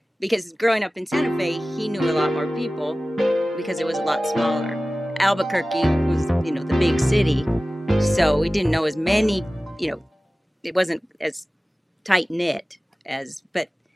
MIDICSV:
0, 0, Header, 1, 3, 480
1, 0, Start_track
1, 0, Key_signature, -3, "major"
1, 0, Tempo, 588235
1, 923, Time_signature, 4, 2, 24, 8
1, 9822, End_track
2, 0, Start_track
2, 0, Title_t, "Synth keys"
2, 0, Program_c, 0, 88
2, 911, Note_on_c, 0, 51, 80
2, 918, Note_on_c, 0, 60, 79
2, 925, Note_on_c, 0, 65, 72
2, 931, Note_on_c, 0, 67, 92
2, 1057, Control_c, 0, 64, 127
2, 1554, Note_off_c, 0, 51, 0
2, 1557, Note_off_c, 0, 60, 0
2, 1561, Note_off_c, 0, 65, 0
2, 1564, Note_off_c, 0, 67, 0
2, 1630, Note_on_c, 0, 51, 84
2, 1636, Note_on_c, 0, 60, 79
2, 1644, Note_on_c, 0, 65, 78
2, 1650, Note_on_c, 0, 70, 97
2, 1751, Note_off_c, 0, 51, 0
2, 1755, Note_off_c, 0, 60, 0
2, 1759, Note_off_c, 0, 65, 0
2, 1761, Note_off_c, 0, 70, 0
2, 1763, Note_on_c, 0, 51, 81
2, 1771, Note_on_c, 0, 60, 76
2, 1777, Note_on_c, 0, 65, 73
2, 1784, Note_on_c, 0, 67, 91
2, 2589, Note_off_c, 0, 65, 0
2, 2593, Note_on_c, 0, 56, 84
2, 2595, Note_off_c, 0, 51, 0
2, 2599, Note_off_c, 0, 60, 0
2, 2599, Note_on_c, 0, 65, 76
2, 2605, Note_off_c, 0, 67, 0
2, 2606, Note_on_c, 0, 70, 77
2, 2613, Note_on_c, 0, 72, 89
2, 2614, Control_c, 0, 64, 0
2, 2772, Control_c, 0, 64, 127
2, 3077, Note_off_c, 0, 72, 0
2, 3082, Note_on_c, 0, 77, 62
2, 3085, Note_off_c, 0, 70, 0
2, 3087, Note_on_c, 0, 72, 54
2, 3208, Note_off_c, 0, 77, 0
2, 3210, Note_off_c, 0, 72, 0
2, 3215, Note_on_c, 0, 79, 70
2, 3220, Note_on_c, 0, 74, 57
2, 3318, Note_off_c, 0, 79, 0
2, 3320, Note_off_c, 0, 74, 0
2, 3325, Note_on_c, 0, 80, 71
2, 3329, Note_on_c, 0, 75, 61
2, 3446, Note_off_c, 0, 75, 0
2, 3447, Note_off_c, 0, 56, 0
2, 3450, Note_off_c, 0, 65, 0
2, 3450, Note_off_c, 0, 80, 0
2, 3456, Note_on_c, 0, 75, 64
2, 3461, Note_on_c, 0, 70, 52
2, 3553, Note_on_c, 0, 48, 88
2, 3560, Note_on_c, 0, 58, 81
2, 3566, Note_on_c, 0, 63, 82
2, 3572, Note_on_c, 0, 74, 97
2, 3574, Control_c, 0, 64, 0
2, 3684, Note_off_c, 0, 75, 0
2, 3686, Note_off_c, 0, 70, 0
2, 3721, Control_c, 0, 64, 127
2, 4288, Note_off_c, 0, 74, 0
2, 4407, Note_off_c, 0, 48, 0
2, 4410, Note_off_c, 0, 58, 0
2, 4414, Note_off_c, 0, 63, 0
2, 4416, Note_on_c, 0, 84, 65
2, 4421, Note_on_c, 0, 79, 55
2, 4518, Note_off_c, 0, 84, 0
2, 4521, Note_off_c, 0, 79, 0
2, 4523, Note_on_c, 0, 82, 68
2, 4528, Note_on_c, 0, 77, 60
2, 4649, Note_off_c, 0, 82, 0
2, 4651, Note_off_c, 0, 77, 0
2, 4657, Note_on_c, 0, 79, 64
2, 4663, Note_on_c, 0, 74, 55
2, 4753, Note_on_c, 0, 51, 83
2, 4758, Note_on_c, 0, 60, 77
2, 4765, Note_on_c, 0, 65, 75
2, 4772, Note_on_c, 0, 67, 88
2, 4774, Control_c, 0, 64, 0
2, 4884, Note_off_c, 0, 79, 0
2, 4887, Note_off_c, 0, 74, 0
2, 4926, Control_c, 0, 64, 127
2, 5395, Note_off_c, 0, 51, 0
2, 5398, Note_off_c, 0, 60, 0
2, 5401, Note_off_c, 0, 65, 0
2, 5405, Note_off_c, 0, 67, 0
2, 5473, Note_on_c, 0, 51, 83
2, 5480, Note_on_c, 0, 60, 80
2, 5487, Note_on_c, 0, 65, 80
2, 5494, Note_on_c, 0, 67, 92
2, 5593, Note_off_c, 0, 51, 0
2, 5597, Note_off_c, 0, 60, 0
2, 5600, Note_off_c, 0, 65, 0
2, 5604, Note_off_c, 0, 67, 0
2, 5605, Note_on_c, 0, 51, 80
2, 5612, Note_on_c, 0, 60, 73
2, 5620, Note_on_c, 0, 65, 75
2, 5627, Note_on_c, 0, 67, 92
2, 6429, Note_off_c, 0, 65, 0
2, 6432, Note_on_c, 0, 56, 80
2, 6436, Note_off_c, 0, 51, 0
2, 6438, Note_on_c, 0, 65, 77
2, 6439, Note_off_c, 0, 60, 0
2, 6444, Note_on_c, 0, 70, 73
2, 6447, Note_off_c, 0, 67, 0
2, 6451, Note_on_c, 0, 72, 90
2, 6454, Control_c, 0, 64, 0
2, 6587, Control_c, 0, 64, 127
2, 7287, Note_off_c, 0, 56, 0
2, 7290, Note_off_c, 0, 65, 0
2, 7293, Note_off_c, 0, 70, 0
2, 7296, Note_off_c, 0, 72, 0
2, 7392, Note_on_c, 0, 48, 89
2, 7399, Note_on_c, 0, 58, 85
2, 7406, Note_on_c, 0, 63, 81
2, 7413, Note_on_c, 0, 74, 97
2, 7415, Control_c, 0, 64, 0
2, 7552, Control_c, 0, 64, 127
2, 7883, Note_on_c, 0, 84, 58
2, 7888, Note_off_c, 0, 74, 0
2, 7888, Note_on_c, 0, 79, 49
2, 8111, Note_off_c, 0, 84, 0
2, 8114, Note_off_c, 0, 79, 0
2, 8122, Note_on_c, 0, 82, 69
2, 8126, Note_on_c, 0, 77, 58
2, 8247, Note_off_c, 0, 48, 0
2, 8248, Note_off_c, 0, 82, 0
2, 8250, Note_off_c, 0, 58, 0
2, 8250, Note_off_c, 0, 77, 0
2, 8254, Note_off_c, 0, 63, 0
2, 8254, Note_on_c, 0, 79, 69
2, 8258, Note_on_c, 0, 74, 62
2, 8357, Note_off_c, 0, 79, 0
2, 8359, Note_off_c, 0, 74, 0
2, 8362, Note_on_c, 0, 77, 65
2, 8366, Note_on_c, 0, 72, 55
2, 8488, Note_off_c, 0, 77, 0
2, 8490, Note_off_c, 0, 72, 0
2, 8494, Note_on_c, 0, 75, 58
2, 8498, Note_on_c, 0, 70, 51
2, 8614, Control_c, 0, 64, 0
2, 8723, Note_off_c, 0, 75, 0
2, 8725, Note_off_c, 0, 70, 0
2, 9822, End_track
3, 0, Start_track
3, 0, Title_t, "Analog synth bass"
3, 0, Program_c, 1, 38
3, 4763, Note_on_c, 1, 39, 101
3, 5078, Note_off_c, 1, 39, 0
3, 5135, Note_on_c, 1, 41, 88
3, 5227, Note_off_c, 1, 41, 0
3, 5481, Note_on_c, 1, 39, 97
3, 5685, Note_off_c, 1, 39, 0
3, 5723, Note_on_c, 1, 36, 98
3, 6038, Note_off_c, 1, 36, 0
3, 6095, Note_on_c, 1, 34, 83
3, 6187, Note_off_c, 1, 34, 0
3, 6442, Note_on_c, 1, 32, 104
3, 6646, Note_off_c, 1, 32, 0
3, 6683, Note_on_c, 1, 32, 108
3, 6999, Note_off_c, 1, 32, 0
3, 7056, Note_on_c, 1, 34, 96
3, 7147, Note_off_c, 1, 34, 0
3, 7405, Note_on_c, 1, 36, 91
3, 7644, Note_on_c, 1, 34, 93
3, 7656, Note_off_c, 1, 36, 0
3, 7959, Note_off_c, 1, 34, 0
3, 8017, Note_on_c, 1, 36, 87
3, 8220, Note_off_c, 1, 36, 0
3, 9822, End_track
0, 0, End_of_file